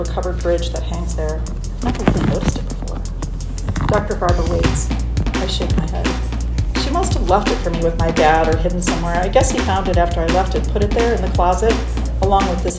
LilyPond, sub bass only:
\new Staff \with { instrumentName = "Sub bass" } { \clef bass \time 4/4 \key bes \mixolydian \tempo 4 = 170 bes,,1 | f,,1~ | f,,1 | bes,,1 |
bes,,1 | f,,1 | f,,2. f,8 ees,,8 | bes,,1 |
bes,,1 | }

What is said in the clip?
a covered bridge that hangs there. I've never really noticed it before. Dr. Farber waits. I shake my head. She must have left it for me with my dad or hidden somewhere. I guess he found it after I left and put it there in the closet, along with this